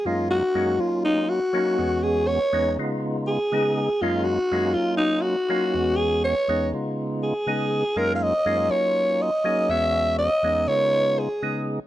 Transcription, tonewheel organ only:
X:1
M:4/4
L:1/8
Q:"Swing 16ths" 1/4=121
K:Dbmix
V:1 name="Tonewheel organ"
[G,,A,B,DEF] z [G,,A,B,DEG] [G,B,DEF]2 z [G,B,DEG] [=E,,^G,=B,^C_G]- | [=E,,^G,=B,^C_G] z [E,,^G,B,C_E] [D,A,_CEF]2 z [D,A,CEA] z | [G,,A,B,DEF] z [G,,A,B,DEF] [G,B,DEF]2 z [G,B,DEF] [=E,,^G,=B,^C_G]- | [=E,,^G,=B,^C_G] z [E,,^G,B,C_E] [D,A,_CEF]2 z [D,A,CEA] z |
[G,,A,B,DEF] z [G,,A,B,DEF] [G,B,DEF]2 z [G,B,DEA] [=E,,^G,=B,^C_G]- | [=E,,^G,=B,^C_G] z [E,,^G,B,C_E] [D,A,_CEF]2 z [D,A,CEA] z |]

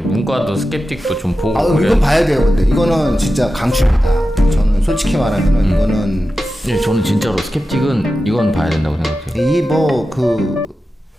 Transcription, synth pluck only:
X:1
M:4/4
L:1/16
Q:1/4=90
K:Gm
V:1 name="Synth pluck" clef=bass
[D,G,B,D] z2 [D,G,B,D] z6 [D,G,B,D] z3 [D,G,B,D] z | [D,G,B,D] z2 [D,G,B,D] z6 [D,G,B,D] z3 [D,G,B,D] z | [E,G,CD] z2 [E,G,CD] z6 [E,G,CD] z3 [E,G,CD] z | [E,G,CD] z2 [E,G,CD] z6 [E,G,CD] z3 [E,G,CD] z |]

